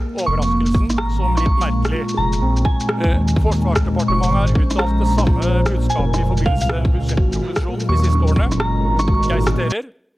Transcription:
Already playing: ambient pad A#2 G#3 A#3, felt piano A#3
0.18 shaker
0.26 detuned saw bass F1, synth bell C#6
0.42 shaker
0.66 shaker
0.75 detuned saw bass G#1, kick
0.90 cross-stick, shaker
0.98 synth bell A#5, cross-stick
1.22 detuned saw bass A#1
1.37 synth bell C#6, cross-stick, shaker
1.46 kick
1.61 shaker
1.85 cross-stick, shaker
1.94 felt piano F4
2.09 shaker
2.14 detuned saw bass F1, felt piano G#4, synth bell A#5
2.33 shaker
2.41 detuned saw bass A#1, felt piano C4
2.57 shaker
2.65 synth bell G#5, kick
2.80 shaker
2.89 cross-stick
3.04 kick
3.13 detuned saw bass D#2
3.28 shaker
3.36 ambient pad C5, kick
3.52 shaker
3.75 kick, cross-stick, shaker
3.99 shaker
4.08 detuned saw bass F1, synth bell C#6
4.23 shaker
4.31 detuned saw bass G#1
4.47 shaker
4.55 detuned saw bass A#1, felt piano C#4, kick
4.71 cross-stick, shaker
4.79 synth bell A#5, cross-stick
5.18 cross-stick, shaker
5.27 felt piano F4, kick
5.42 shaker
5.66 cross-stick, shaker
5.90 synth bell G#5, shaker
5.98 detuned saw bass F1, felt piano A#4
6.14 cross-stick, shaker
6.37 shaker
6.46 detuned saw bass C2, synth bell F5, kick
6.61 synth bell F5, shaker
6.69 cross-stick
6.85 kick
6.93 detuned saw bass C#2
7.09 shaker
7.17 detuned saw bass G#1, ambient pad F#3 G#3, synth texture A#3 A#4, felt piano F#4, kick
7.33 shaker
7.56 kick, cross-stick, shaker
7.80 shaker
7.89 detuned saw bass D#2, synth bell C#6
8.04 shaker
8.12 felt piano C#4
8.28 shaker
8.36 detuned saw bass F#1, kick
8.52 cross-stick, shaker
8.60 synth bell A#5, cross-stick
8.84 detuned saw bass G#1
8.99 synth bell C#6, cross-stick, shaker
9.07 felt piano F#4, kick
9.23 shaker
9.32 felt piano F#4
9.47 cross-stick, shaker

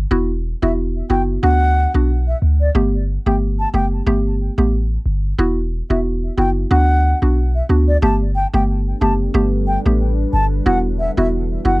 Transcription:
0.11 808-style bass E1, synth pluck B3 E4 F#4
0.62 808-style bass E1, synth pluck B3 E4 F#4, flute E5
1.10 808-style bass F#1, synth pluck B3 E4 F#4, flute G5
1.43 808-style bass D2, synth pluck B3 D4 F#4, flute F#5
1.94 808-style bass B1, synth pluck B3 D4 F#4
2.28 flute E5
2.42 808-style bass D2
2.61 flute D5
2.75 808-style bass G1, synth pluck A3 B3 G4
3.26 808-style bass G1, synth pluck A3 B3 G4, flute G5
3.60 flute A5
3.74 808-style bass F#1, synth pluck A3 B3 G4, flute G5
4.07 808-style bass G1, synth pluck A3 B3 G4
4.58 808-style bass A1, synth pluck A3 B3 G4
5.06 808-style bass G1
5.39 808-style bass E1, synth pluck B3 E4 F#4
5.90 808-style bass E1, synth pluck B3 E4 F#4, flute E5
6.37 808-style bass F#1, synth pluck B3 E4 F#4, flute G5
6.70 808-style bass D2, synth pluck B3 D4 F#4, flute F#5
7.22 808-style bass B1, synth pluck B3 D4 F#4
7.55 flute E5
7.69 808-style bass D2, synth pluck B3 D4 F#4
7.88 flute D5
8.02 808-style bass G1, ambient pad G3 D4 A4 B4, synth pluck A3 B3 G4, flute A5
8.35 flute G5
8.54 808-style bass G1, synth pluck A3 B3 G4, flute G5
9.01 808-style bass F#1, synth pluck A3 B3 G4, flute A5
9.34 808-style bass G1, synth pluck A3 B3 G4
9.67 flute G5
9.86 808-style bass A1, synth pluck A3 B3 G4
10.33 808-style bass G1, flute A5
10.66 808-style bass E1, ambient pad E3 E4 F#4, synth pluck B3 E4 F#4, flute F#5
10.99 flute E5
11.17 808-style bass E1, synth pluck B3 E4 F#4, flute E5
11.65 808-style bass F#1, synth pluck B3 E4 F#4, flute F#5

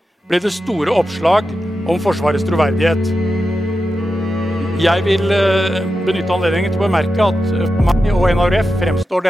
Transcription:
0.20 synth drone F#2 A3, cello F#3, ambient pad F#4
0.54 ambient pad C#5
1.48 cello G3
2.73 cello F#3
3.98 cello E3
4.17 ambient pad F#5
5.24 cello F#3
7.79 impact

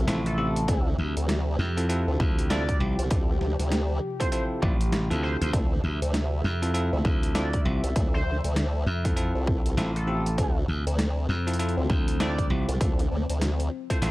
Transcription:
Already playing: ambient pad C3 F3 E5
0.07 slap bass A1, tine electric piano C4 E4 F4 A4, snare, closed hi-hat
0.26 analog synth lead A4, closed hi-hat
0.38 tine electric piano C4 E4 F4 G4
0.56 closed hi-hat
0.68 wobble bass D2, tine electric piano C4 E4 F4 A4, ambient pad G4, kick, closed hi-hat
0.98 slap bass D2
1.17 wobble bass D2, closed hi-hat
1.29 snare, closed hi-hat
1.59 slap bass F2, snare
1.77 tine electric piano C4 E4 F4 A4, closed hi-hat
1.89 tine electric piano C4 E4 F4 A4, closed hi-hat
2.08 wobble bass D2
2.20 slap bass D2, kick, snare
2.39 closed hi-hat
2.50 tine electric piano C4 E4 F4 A4, analog synth lead D5, snare, closed hi-hat
2.69 kick, closed hi-hat
2.80 slap bass C2, tine electric piano C4 E4 F4 G4
2.99 wobble bass C2, closed hi-hat
3.10 wobble bass D2, tine electric piano C4 E4 F4 A4, kick, closed hi-hat
3.41 wobble bass D2, snare
3.59 wobble bass D2, snare, closed hi-hat
3.72 snare, closed hi-hat
4.20 tine electric piano C4 E4 F4 A4, analog synth lead C5, kick, closed hi-hat
4.32 tine electric piano C4 E4 F4 A4, analog synth lead C5, closed hi-hat
4.62 slap bass A1, tine electric piano C4 E4 F4 D5, kick
4.81 closed hi-hat
4.93 snare, closed hi-hat
5.10 slap bass D2, tine electric piano C4 E4 F4 A4, closed hi-hat
5.23 analog synth lead C5
5.41 slap bass D2, analog synth lead C5, closed hi-hat
5.53 wobble bass D2, tine electric piano C4 E4 F4 A4, ambient pad E5, kick, closed hi-hat
5.84 slap bass D2
6.02 wobble bass D2, closed hi-hat
6.14 snare, closed hi-hat
6.44 slap bass F2, snare
6.62 tine electric piano C4 E4 F4 A4, closed hi-hat
6.74 tine electric piano C4 E4 F4 A4, closed hi-hat
6.93 wobble bass D2
7.05 slap bass D2, kick, snare
7.23 closed hi-hat
7.35 tine electric piano C4 E4 F4 A4, analog synth lead D5, snare, closed hi-hat
7.53 kick, closed hi-hat
7.65 slap bass C2, tine electric piano C4 E4 F4 G4
7.84 wobble bass C2, closed hi-hat
7.96 wobble bass D2, tine electric piano C4 E4 F4 A4, kick, closed hi-hat
8.14 analog synth lead C5
8.26 wobble bass D2
8.44 wobble bass D2, closed hi-hat
8.56 snare, closed hi-hat
8.86 slap bass F2
9.05 tine electric piano C4 E4 F4 A4, kick, closed hi-hat
9.16 tine electric piano C4 E4 F4 A4, closed hi-hat
9.35 wobble bass C2
9.47 kick
9.66 wobble bass C2, closed hi-hat
9.77 slap bass A1, tine electric piano C4 E4 F4 A4, snare, closed hi-hat
9.96 analog synth lead A4, closed hi-hat
10.07 tine electric piano C4 E4 F4 G4
10.26 closed hi-hat
10.38 wobble bass D2, ambient pad C4, tine electric piano C4 E4 F4 A4, kick, closed hi-hat
10.68 slap bass D2
10.87 wobble bass D2, closed hi-hat
10.99 snare, closed hi-hat
11.29 slap bass F2, snare
11.47 tine electric piano C4 E4 F4 A4, closed hi-hat
11.53 closed hi-hat
11.59 tine electric piano C4 E4 F4 A4, closed hi-hat
11.69 closed hi-hat
11.77 wobble bass D2
11.90 slap bass D2, kick, snare
12.08 closed hi-hat
12.20 tine electric piano C4 E4 F4 A4, analog synth lead D5, snare, closed hi-hat
12.38 kick, closed hi-hat
12.50 slap bass C2, tine electric piano C4 E4 F4 G4
12.69 wobble bass C2, closed hi-hat
12.81 wobble bass D2, tine electric piano C4 E4 F4 A4, kick, closed hi-hat
12.99 closed hi-hat
13.11 wobble bass D2
13.29 wobble bass D2, closed hi-hat
13.41 snare, closed hi-hat
13.60 closed hi-hat
13.90 tine electric piano C4 E4 F4 A4, analog synth lead C5, kick, closed hi-hat
14.02 slap bass A1, tine electric piano C4 E4 F4 A4, analog synth lead C5, snare, closed hi-hat

